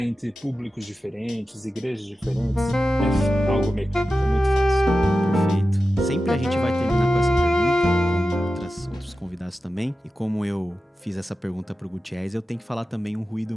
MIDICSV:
0, 0, Header, 1, 6, 480
1, 0, Start_track
1, 0, Tempo, 466926
1, 364, Time_signature, 4, 2, 24, 8
1, 11425, End_track
2, 0, Start_track
2, 0, Title_t, "Grand piano"
2, 0, Program_c, 0, 0
2, 3077, Note_on_c, 0, 62, 53
2, 3079, Note_on_c, 0, 57, 61
2, 3080, Note_on_c, 0, 67, 57
2, 3082, Note_on_c, 0, 72, 59
2, 3528, Note_off_c, 0, 62, 0
2, 3529, Note_off_c, 0, 57, 0
2, 3530, Note_off_c, 0, 67, 0
2, 3530, Note_off_c, 0, 72, 0
2, 3555, Note_on_c, 0, 55, 50
2, 3563, Note_on_c, 0, 65, 48
2, 3568, Note_on_c, 0, 60, 50
2, 3572, Note_on_c, 0, 67, 66
2, 3706, Note_off_c, 0, 55, 0
2, 3710, Note_off_c, 0, 65, 0
2, 3712, Note_off_c, 0, 60, 0
2, 3715, Note_off_c, 0, 67, 0
2, 5003, Note_on_c, 0, 53, 64
2, 5003, Note_on_c, 0, 58, 63
2, 5007, Note_on_c, 0, 63, 53
2, 5012, Note_on_c, 0, 69, 70
2, 5453, Note_off_c, 0, 53, 0
2, 5453, Note_off_c, 0, 58, 0
2, 5455, Note_off_c, 0, 63, 0
2, 5458, Note_off_c, 0, 69, 0
2, 5477, Note_on_c, 0, 53, 71
2, 5480, Note_on_c, 0, 58, 63
2, 5485, Note_on_c, 0, 69, 79
2, 5488, Note_on_c, 0, 63, 61
2, 5629, Note_off_c, 0, 53, 0
2, 5631, Note_off_c, 0, 58, 0
2, 5633, Note_off_c, 0, 69, 0
2, 5635, Note_off_c, 0, 63, 0
2, 6135, Note_on_c, 0, 60, 49
2, 6138, Note_on_c, 0, 55, 57
2, 6142, Note_on_c, 0, 65, 49
2, 6147, Note_on_c, 0, 70, 62
2, 7476, Note_off_c, 0, 60, 0
2, 7478, Note_off_c, 0, 55, 0
2, 7480, Note_off_c, 0, 65, 0
2, 7482, Note_off_c, 0, 70, 0
2, 8062, Note_on_c, 0, 53, 55
2, 8064, Note_on_c, 0, 58, 48
2, 8071, Note_on_c, 0, 63, 46
2, 8073, Note_on_c, 0, 69, 63
2, 8342, Note_off_c, 0, 53, 0
2, 8343, Note_off_c, 0, 58, 0
2, 8346, Note_off_c, 0, 63, 0
2, 8347, Note_off_c, 0, 69, 0
2, 8549, Note_on_c, 0, 62, 47
2, 8549, Note_on_c, 0, 67, 52
2, 8550, Note_on_c, 0, 57, 54
2, 8553, Note_on_c, 0, 72, 61
2, 8825, Note_off_c, 0, 57, 0
2, 8825, Note_off_c, 0, 62, 0
2, 8825, Note_off_c, 0, 67, 0
2, 8827, Note_off_c, 0, 72, 0
2, 11425, End_track
3, 0, Start_track
3, 0, Title_t, "Tenor saxophone"
3, 0, Program_c, 1, 66
3, 2632, Note_on_c, 1, 58, 72
3, 2770, Note_off_c, 1, 58, 0
3, 2808, Note_on_c, 1, 60, 88
3, 3298, Note_on_c, 1, 62, 88
3, 3313, Note_off_c, 1, 60, 0
3, 3752, Note_off_c, 1, 62, 0
3, 4059, Note_on_c, 1, 65, 79
3, 4130, Note_off_c, 1, 65, 0
3, 4228, Note_on_c, 1, 67, 104
3, 5936, Note_off_c, 1, 67, 0
3, 6454, Note_on_c, 1, 58, 80
3, 6526, Note_off_c, 1, 58, 0
3, 6622, Note_on_c, 1, 60, 89
3, 7092, Note_on_c, 1, 65, 109
3, 7107, Note_off_c, 1, 60, 0
3, 9491, Note_off_c, 1, 65, 0
3, 11425, End_track
4, 0, Start_track
4, 0, Title_t, "Upright bass"
4, 0, Program_c, 2, 32
4, 2284, Note_on_c, 2, 36, 64
4, 2731, Note_off_c, 2, 36, 0
4, 2755, Note_on_c, 2, 35, 70
4, 3206, Note_off_c, 2, 35, 0
4, 3236, Note_on_c, 2, 31, 74
4, 4161, Note_off_c, 2, 31, 0
4, 4195, Note_on_c, 2, 36, 67
4, 5122, Note_off_c, 2, 36, 0
4, 5170, Note_on_c, 2, 43, 78
4, 6090, Note_off_c, 2, 43, 0
4, 6137, Note_on_c, 2, 41, 67
4, 7054, Note_off_c, 2, 41, 0
4, 7094, Note_on_c, 2, 36, 76
4, 7540, Note_off_c, 2, 36, 0
4, 7575, Note_on_c, 2, 39, 62
4, 8021, Note_off_c, 2, 39, 0
4, 8052, Note_on_c, 2, 41, 65
4, 8807, Note_off_c, 2, 41, 0
4, 9018, Note_on_c, 2, 36, 76
4, 9613, Note_off_c, 2, 36, 0
4, 9651, Note_on_c, 2, 43, 56
4, 9800, Note_off_c, 2, 43, 0
4, 9809, Note_on_c, 2, 48, 63
4, 9958, Note_off_c, 2, 48, 0
4, 11425, End_track
5, 0, Start_track
5, 0, Title_t, "Muted upright bass strokes"
5, 8851, Note_on_c, 9, 29, 38
5, 8953, Note_off_c, 9, 29, 0
5, 11425, End_track
6, 0, Start_track
6, 0, Title_t, "Drums"
6, 368, Note_on_c, 9, 42, 51
6, 471, Note_off_c, 9, 42, 0
6, 844, Note_on_c, 9, 42, 48
6, 946, Note_off_c, 9, 42, 0
6, 1321, Note_on_c, 9, 42, 47
6, 1424, Note_off_c, 9, 42, 0
6, 1807, Note_on_c, 9, 42, 47
6, 1910, Note_off_c, 9, 42, 0
6, 2286, Note_on_c, 9, 46, 40
6, 2389, Note_off_c, 9, 46, 0
6, 2767, Note_on_c, 9, 42, 45
6, 2870, Note_off_c, 9, 42, 0
6, 3241, Note_on_c, 9, 46, 41
6, 3344, Note_off_c, 9, 46, 0
6, 3729, Note_on_c, 9, 42, 48
6, 3832, Note_off_c, 9, 42, 0
6, 4041, Note_on_c, 9, 46, 33
6, 4144, Note_off_c, 9, 46, 0
6, 4214, Note_on_c, 9, 46, 39
6, 4316, Note_off_c, 9, 46, 0
6, 4687, Note_on_c, 9, 42, 50
6, 4790, Note_off_c, 9, 42, 0
6, 5006, Note_on_c, 9, 46, 32
6, 5108, Note_off_c, 9, 46, 0
6, 5170, Note_on_c, 9, 46, 42
6, 5272, Note_off_c, 9, 46, 0
6, 5648, Note_on_c, 9, 42, 44
6, 5751, Note_off_c, 9, 42, 0
6, 5964, Note_on_c, 9, 46, 30
6, 6067, Note_off_c, 9, 46, 0
6, 6133, Note_on_c, 9, 46, 45
6, 6236, Note_off_c, 9, 46, 0
6, 6610, Note_on_c, 9, 42, 48
6, 6713, Note_off_c, 9, 42, 0
6, 6932, Note_on_c, 9, 46, 35
6, 7035, Note_off_c, 9, 46, 0
6, 7089, Note_on_c, 9, 46, 41
6, 7192, Note_off_c, 9, 46, 0
6, 7574, Note_on_c, 9, 42, 43
6, 7677, Note_off_c, 9, 42, 0
6, 7892, Note_on_c, 9, 46, 32
6, 7995, Note_off_c, 9, 46, 0
6, 8053, Note_on_c, 9, 46, 46
6, 8156, Note_off_c, 9, 46, 0
6, 8531, Note_on_c, 9, 42, 54
6, 8634, Note_off_c, 9, 42, 0
6, 8848, Note_on_c, 9, 46, 35
6, 8951, Note_off_c, 9, 46, 0
6, 9176, Note_on_c, 9, 38, 50
6, 9279, Note_off_c, 9, 38, 0
6, 9335, Note_on_c, 9, 38, 66
6, 9438, Note_off_c, 9, 38, 0
6, 9498, Note_on_c, 9, 38, 53
6, 9601, Note_off_c, 9, 38, 0
6, 9812, Note_on_c, 9, 36, 67
6, 9812, Note_on_c, 9, 49, 64
6, 9915, Note_off_c, 9, 36, 0
6, 9915, Note_off_c, 9, 49, 0
6, 11425, End_track
0, 0, End_of_file